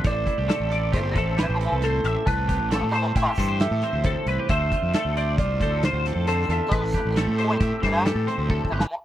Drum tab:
HH |x--x--x--x--x--x--x--x--x--x--|x--x--x--x--x--x--x--x--x--x--|x--x--x--x--x--x--x--x--x--x--|x--x--x--x--x--x--x--x--------|
SD |------o--o--o-----o-----------|------o-----o--o--o--o--------|------o--------o--o--o--------|---o--o--------o--o--o------o-|
BD |o--o--------o--o--------------|o--o--------o--o--------o-----|o--o--------o--o--------------|o--o--------o--o--------o-o---|